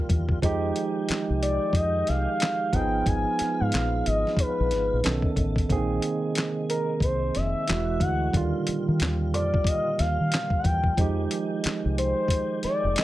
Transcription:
0.00 0.40 A#2 medium
0.00 0.39 D3 medium
0.00 0.38 D#3 medium
0.00 0.39 G3 medium
0.00 0.40 G3 medium
0.00 0.40 F4 medium
0.00 0.43 F4 medium
0.00 0.10 A#4 medium
0.09 0.38 E2 medium
0.09 kick medium
0.09 closed hi-hat medium
0.29 kick medium
0.42 0.71 F2 medium
0.42 2.71 D#3 medium
0.42 2.69 F3 medium
0.42 5.00 G#3 medium
0.42 2.70 G#3 medium
0.42 2.70 D#4 medium
0.42 2.71 G4 medium
0.42 kick medium
0.42 closed hi-hat medium
0.76 closed hi-hat medium
1.09 muted fingered electric bass stroke soft
1.09 snare medium
1.09 clap medium
1.09 closed hi-hat medium
1.30 1.57 C2 medium
1.43 1.77 D5 medium
1.43 closed hi-hat medium
1.73 2.02 F2 medium
1.73 2.09 D#5 loud
1.73 kick medium
1.73 closed hi-hat medium
2.07 2.26 C2 medium
2.07 2.75 F5 loud
2.07 snare soft
2.07 closed hi-hat medium
2.40 snare loud
2.40 clap medium
2.40 closed hi-hat medium
2.72 3.01 G#1 medium
2.72 4.99 F3 medium
2.72 5.02 B3 medium
2.72 5.00 B3 medium
2.72 5.01 D#4 medium
2.72 5.02 F4 medium
2.72 5.01 G#4 medium
2.72 3.08 G5 loud
2.72 kick medium
2.72 closed hi-hat medium
3.06 3.24 G#1 loud
3.06 3.61 G#5 loud
3.06 kick loud
3.06 closed hi-hat medium
3.39 muted fingered electric bass stroke soft
3.39 snare soft
3.39 closed hi-hat medium
3.60 3.71 G#2 medium
3.60 4.01 F5 loud
3.72 4.01 A#1 medium
3.72 snare medium
3.72 clap medium
3.72 closed hi-hat medium
4.01 4.08 F5 medium
4.06 4.23 G#1 medium
4.06 4.39 D#5 medium
4.06 closed hi-hat medium
4.27 snare soft
4.37 5.34 B4 medium
4.37 kick medium
4.37 closed hi-hat loud
4.60 4.73 A#1 medium
4.71 4.89 G#1 medium
4.71 snare soft
4.71 closed hi-hat medium
4.93 5.03 A#1 medium
5.03 5.22 B1 medium
5.03 5.69 C#3 medium
5.03 5.70 D#3 medium
5.03 7.65 D#3 medium
5.03 5.69 A3 medium
5.03 5.70 B3 soft
5.03 5.70 C#4 soft
5.03 5.70 A4 medium
5.03 snare loud
5.03 clap medium
5.03 closed hi-hat medium
5.22 kick medium
5.36 5.65 A1 medium
5.36 kick medium
5.36 closed hi-hat medium
5.56 kick medium
5.56 closed hi-hat soft
5.69 5.98 A#1 medium
5.69 7.66 C3 medium
5.69 5.77 D3 medium
5.69 8.31 G#3 medium
5.69 7.64 A#3 medium
5.69 7.64 C4 medium
5.69 7.65 G#4 medium
5.69 kick medium
5.69 closed hi-hat medium
5.75 7.66 D#3 medium
6.02 closed hi-hat medium
6.35 snare medium
6.35 clap medium
6.35 closed hi-hat medium
6.70 7.00 A#4 medium
6.70 closed hi-hat medium
7.00 7.29 C2 medium
7.00 7.37 C5 medium
7.00 kick medium
7.00 closed hi-hat medium
7.35 7.53 F1 medium
7.35 8.03 E5 loud
7.35 snare soft
7.35 closed hi-hat medium
7.67 7.97 E1 loud
7.67 8.33 E3 medium
7.67 8.34 E3 soft
7.67 8.34 G#3 medium
7.67 8.34 E4 soft
7.67 8.33 F#4 medium
7.67 8.35 F#4 medium
7.67 snare loud
7.67 clap medium
7.67 closed hi-hat medium
8.00 8.29 D2 medium
8.00 8.34 F#5 loud
8.00 kick loud
8.00 closed hi-hat medium
8.33 8.51 D#2 loud
8.33 10.95 A#2 medium
8.33 10.94 D3 medium
8.33 10.93 D#3 medium
8.33 10.94 G3 medium
8.33 10.95 G3 medium
8.33 10.95 F4 medium
8.33 kick loud
8.33 closed hi-hat medium
8.67 muted fingered electric bass stroke soft
8.67 closed hi-hat medium
8.88 8.98 D#3 medium
9.00 9.34 D#2 medium
9.00 snare loud
9.00 clap medium
9.00 closed hi-hat medium
9.34 9.50 F2 medium
9.34 9.69 D5 medium
9.34 closed hi-hat medium
9.54 kick medium
9.64 9.98 D#5 loud
9.64 kick loud
9.64 closed hi-hat loud
9.99 10.16 D#2 medium
9.99 10.61 F5 medium
9.99 snare soft
9.99 closed hi-hat medium
10.20 10.30 D#3 medium
10.32 snare loud
10.32 clap medium
10.32 closed hi-hat medium
10.50 kick medium
10.59 10.66 F#5 medium
10.64 10.93 E2 medium
10.64 10.97 G5 medium
10.64 kick medium
10.64 closed hi-hat medium
10.84 kick medium
10.97 11.26 F2 medium
10.97 13.03 D#3 medium
10.97 13.03 F3 medium
10.97 13.03 G#3 medium
10.97 13.03 D#4 medium
10.97 13.03 G4 medium
10.97 kick loud
10.97 closed hi-hat medium
11.31 closed hi-hat medium
11.64 muted fingered electric bass stroke soft
11.64 snare medium
11.64 clap medium
11.64 closed hi-hat medium
11.85 12.13 C2 medium
11.98 12.59 C5 loud
11.98 closed hi-hat medium
12.28 kick medium
12.28 closed hi-hat medium
12.63 12.99 D5 loud
12.63 muted fingered electric bass stroke soft
12.63 snare soft
12.63 closed hi-hat medium
12.84 12.94 F1 medium
12.96 13.03 D#5 loud
12.96 snare loud
12.96 clap medium
12.96 closed hi-hat medium

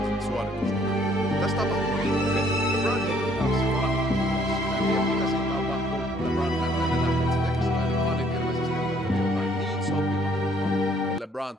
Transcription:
0.00 0.63 G#1 soft
0.00 0.59 G#2 soft
0.00 0.65 D#3 soft
0.00 0.58 G#3 soft
0.00 0.63 G#3 medium
0.00 0.58 C4 soft
0.00 0.59 C4 soft
0.00 0.29 G4 medium
0.00 0.63 G#4 medium
0.00 0.59 C5 soft
0.00 0.59 C5 medium
0.00 0.29 D#5 medium
0.29 0.62 F4 medium
0.62 3.41 G1 medium
0.62 3.37 G2 soft
0.62 3.38 A#3 medium
0.62 3.38 G4 medium
0.62 0.97 G4 medium
0.62 3.38 A4 medium
0.62 3.42 D5 medium
0.62 1.64 G5 medium
0.97 1.32 A4 medium
1.31 2.46 D3 soft
1.31 2.03 A#4 soft
1.68 2.04 A5 medium
2.04 3.37 A#3 soft
2.04 3.38 D4 soft
2.04 2.39 G4 soft
2.04 3.38 G4 soft
2.04 3.08 E6 medium
2.39 2.73 A4 soft
2.73 3.07 G4 medium
3.07 3.42 A#4 medium
3.07 3.42 D6 medium
3.40 6.15 C2 soft
3.40 6.16 C2 medium
3.40 6.16 G3 medium
3.40 6.16 E4 medium
3.40 6.20 G4 medium
3.40 3.76 A4 medium
3.40 6.17 E5 medium
3.40 4.11 C6 medium
3.76 4.11 G4 medium
4.10 5.23 G2 soft
4.10 4.81 E4 soft
4.10 5.82 C6 medium
4.80 6.16 G3 soft
4.80 6.16 E4 soft
4.80 6.16 G4 soft
4.80 5.15 A4 medium
5.15 6.20 G4 soft
6.19 9.06 E2 soft
6.19 7.56 G3 medium
6.19 7.56 E4 soft
6.19 6.54 F#4 soft
6.19 7.56 F#4 soft
6.19 7.57 B4 soft
6.19 7.21 B5 medium
6.54 7.60 E4 soft
6.90 8.03 B2 soft
7.25 7.60 G5 medium
7.60 8.30 G3 soft
7.60 9.06 G3 soft
7.60 8.30 E4 soft
7.60 9.07 E4 soft
7.60 8.31 F#4 soft
7.60 8.33 G4 soft
7.60 8.32 B4 soft
7.60 8.33 E5 medium
7.60 9.07 F#5 soft
8.32 9.08 G3 soft
8.32 9.08 E4 soft
8.32 8.70 F#4 soft
8.32 9.08 F#4 soft
8.32 9.09 B4 soft
8.32 9.10 F#5 medium
8.70 9.10 B4 soft
9.09 11.18 G2 soft
9.09 9.86 G3 soft
9.09 9.86 D4 soft
9.09 9.87 G4 soft
9.09 11.18 A#4 soft
9.09 9.87 A#4 soft
9.09 9.87 F#5 medium
9.87 11.11 D3 soft
9.87 11.18 G3 soft
9.87 11.18 D4 soft
9.87 11.18 G4 soft
9.87 11.18 A#4 soft
9.87 11.18 G5 soft
10.65 11.18 G3 soft
10.65 11.18 D4 soft
10.65 11.18 A#4 soft

